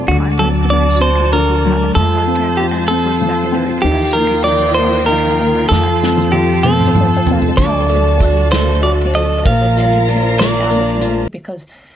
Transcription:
0.07 1.92 D2 medium
0.07 0.69 D3 medium
0.07 1.94 F#4 medium
0.07 0.17 F#4 medium
0.07 1.94 D5 medium
0.07 1.94 A5 medium
0.38 1.60 F#3 soft
0.38 0.48 A4 medium
0.70 1.31 D3 soft
0.70 0.99 D5 medium
1.01 1.32 C5 medium
1.33 1.94 D3 soft
1.33 1.91 A#4 medium
1.65 1.95 F#3 soft
1.95 3.79 F2 medium
1.95 3.20 F3 medium
1.95 7.54 F4 medium
1.95 2.60 A4 medium
1.95 3.81 C5 medium
1.95 3.81 A5 medium
2.27 2.89 C4 soft
2.57 3.80 F4 soft
2.57 2.66 G4 medium
2.88 3.51 C4 medium
2.88 3.55 A4 medium
3.21 3.81 F3 soft
3.52 3.82 C4 soft
3.82 5.67 D#2 medium
3.82 4.45 D#3 medium
3.82 5.69 D#4 medium
3.82 4.15 G4 medium
3.82 5.69 A#4 medium
3.82 5.69 G5 medium
4.13 4.76 A#3 soft
4.13 4.44 A#4 medium
4.44 5.07 D#3 soft
4.44 4.74 D5 medium
4.74 5.38 A#3 medium
4.74 5.06 C5 medium
5.06 5.69 D#3 medium
5.06 5.66 A#4 medium
5.40 5.70 A#3 soft
5.69 7.54 F2 medium
5.69 6.94 F3 medium
5.69 6.34 A4 medium
5.69 9.42 A4 medium
5.69 7.57 C5 medium
5.69 9.42 A5 medium
5.69 snare medium
6.03 6.63 C4 soft
6.03 snare medium
6.17 high tom medium
6.32 7.55 F4 soft
6.32 6.65 G4 medium
6.32 high tom medium
6.63 7.26 C4 soft
6.63 7.30 A4 medium
6.63 mid tom medium
6.80 mid tom medium
6.95 7.56 F3 soft
6.95 mid tom medium
7.27 7.57 C4 soft
7.27 floor tom medium
7.42 floor tom medium
7.57 9.42 D2 medium
7.57 9.42 D3 medium
7.57 7.88 F#3 medium
7.57 9.43 F#4 medium
7.57 8.47 D5 medium
7.57 kick medium
7.57 closed hi-hat medium
7.89 9.13 F#3 medium
7.89 9.11 A3 soft
7.89 closed hi-hat soft
8.20 10.08 D4 medium
8.20 8.81 F#4 soft
8.20 kick medium
8.20 closed hi-hat medium
8.51 9.52 A3 soft
8.51 9.13 A4 soft
8.51 8.83 C5 medium
8.51 snare medium
8.51 closed hi-hat medium
8.83 9.43 F#4 soft
8.83 8.91 D5 medium
8.83 closed hi-hat soft
9.14 9.45 F#3 soft
9.14 9.45 A4 soft
9.14 9.46 D#5 medium
9.14 closed hi-hat soft
9.45 11.28 A#1 medium
9.45 9.76 F3 medium
9.45 10.07 A#3 medium
9.45 11.28 F4 medium
9.45 11.28 A#4 medium
9.45 10.05 F5 medium
9.45 11.28 A#5 medium
9.45 kick loud
9.45 closed hi-hat medium
9.77 11.00 F3 medium
9.77 10.37 F4 medium
9.77 closed hi-hat soft
10.08 10.69 A#3 soft
10.08 10.70 D4 medium
10.08 closed hi-hat soft
10.39 11.28 A#3 medium
10.39 10.99 F4 medium
10.39 11.06 D5 loud
10.39 snare loud
10.39 closed hi-hat medium
10.70 11.28 A#3 medium
10.70 11.28 D4 medium
10.70 closed hi-hat medium
11.00 11.28 F3 medium
11.00 11.28 F4 soft
11.00 closed hi-hat soft

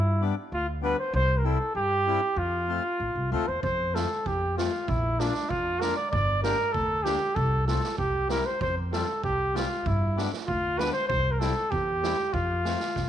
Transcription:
0.00 0.30 G2 medium
0.00 0.22 E4 medium
0.21 0.35 G3 soft
0.21 0.35 B3 soft
0.21 0.35 D4 soft
0.52 0.92 D2 medium
0.52 0.67 F4 medium
0.82 0.96 G3 medium
0.82 0.96 B3 soft
0.82 0.97 D4 medium
0.82 0.98 B4 medium
0.99 1.13 C5 medium
1.13 1.54 C2 medium
1.13 1.39 C5 medium
1.38 1.46 A#4 medium
1.43 1.58 G3 soft
1.43 1.58 C4 soft
1.43 1.58 E4 soft
1.43 1.75 A4 medium
1.75 2.15 G2 medium
1.75 2.39 G4 medium
2.06 2.20 G3 medium
2.06 2.21 C4 soft
2.06 2.21 E4 medium
2.36 2.77 F2 medium
2.36 3.32 F4 medium
2.68 2.83 A3 soft
2.68 2.83 C4 soft
2.68 2.83 F4 soft
3.00 3.14 A1 medium
3.15 3.30 C2 medium
3.31 3.46 D2 medium
3.31 3.46 A3 medium
3.31 3.46 C4 soft
3.31 3.46 F4 medium
3.31 3.49 A4 medium
3.48 3.62 E2 medium
3.48 3.62 C5 medium
3.63 4.04 F2 medium
3.63 3.96 C5 medium
3.63 kick medium
3.94 4.08 A3 soft
3.94 4.08 C4 soft
3.94 4.09 F4 soft
3.94 4.28 A4 medium
3.94 snare medium
4.26 4.66 F2 medium
4.26 4.57 G4 medium
4.26 kick soft
4.57 4.71 A3 soft
4.57 4.71 C4 soft
4.57 4.89 F4 medium
4.57 4.72 F4 medium
4.57 snare soft
4.88 5.29 A#1 medium
4.88 5.21 E4 medium
4.88 kick medium
5.20 5.33 A#3 soft
5.20 5.51 D4 medium
5.20 5.33 D4 soft
5.20 5.34 F4 soft
5.20 snare medium
5.35 snare soft
5.49 5.90 F2 medium
5.49 5.82 F4 medium
5.49 kick soft
5.80 5.95 A#3 medium
5.80 5.96 D4 soft
5.80 5.96 F4 soft
5.80 5.95 A#4 medium
5.80 snare medium
5.96 6.10 D5 medium
6.11 6.53 G1 medium
6.11 6.41 D5 medium
6.11 kick medium
6.43 6.57 A#3 soft
6.43 6.57 D4 soft
6.43 6.57 G4 soft
6.43 6.74 A#4 medium
6.43 snare medium
6.72 7.14 D2 medium
6.72 7.05 A4 medium
6.72 kick soft
7.03 7.19 A#3 soft
7.03 7.19 D4 soft
7.03 7.36 G4 medium
7.03 7.19 G4 medium
7.03 snare medium
7.35 7.77 C2 medium
7.35 7.66 A4 medium
7.35 kick medium
7.67 7.81 A3 soft
7.67 7.81 C4 soft
7.67 7.82 F4 soft
7.67 7.95 A4 medium
7.67 snare soft
7.84 snare soft
7.98 8.39 C2 medium
7.98 8.28 G4 medium
7.98 kick soft
8.29 8.43 G3 soft
8.29 8.44 C4 soft
8.29 8.44 E4 soft
8.29 8.48 A#4 medium
8.29 snare medium
8.46 8.61 C5 medium
8.61 9.01 F2 medium
8.61 8.76 C5 medium
8.61 kick medium
8.92 9.06 G3 soft
8.92 9.06 C4 soft
8.92 9.07 F4 soft
8.92 9.21 A4 medium
8.92 snare soft
9.24 9.64 C2 medium
9.24 9.58 G4 medium
9.24 kick soft
9.54 9.68 G3 soft
9.54 9.68 C4 soft
9.54 9.69 F4 soft
9.54 9.88 F4 medium
9.54 snare medium
9.86 10.26 G2 medium
9.86 10.18 E4 medium
9.86 kick medium
10.16 10.31 G3 soft
10.16 10.31 B3 soft
10.16 10.31 D4 soft
10.16 snare soft
10.33 snare soft
10.47 10.88 D2 medium
10.47 10.80 F4 medium
10.47 kick soft
10.78 10.92 G3 soft
10.78 10.93 B3 soft
10.78 10.93 D4 soft
10.78 10.92 B4 medium
10.78 snare medium
10.93 11.07 C5 medium
11.08 11.50 C2 medium
11.08 11.33 C5 medium
11.08 kick medium
11.31 11.40 A#4 medium
11.39 11.54 G3 soft
11.39 11.55 C4 soft
11.39 11.55 E4 medium
11.39 11.72 A4 medium
11.39 snare soft
11.71 12.12 E2 medium
11.71 12.35 G4 medium
11.71 kick soft
12.02 12.16 G3 soft
12.02 12.16 C4 soft
12.02 12.17 E4 soft
12.02 snare medium
12.33 12.74 F2 medium
12.33 13.09 F4 medium
12.33 kick soft
12.65 12.79 A3 soft
12.65 12.79 C4 soft
12.65 12.79 F4 medium
12.65 snare soft
12.80 snare soft
12.96 13.09 C2 medium
12.96 kick soft
12.96 snare soft

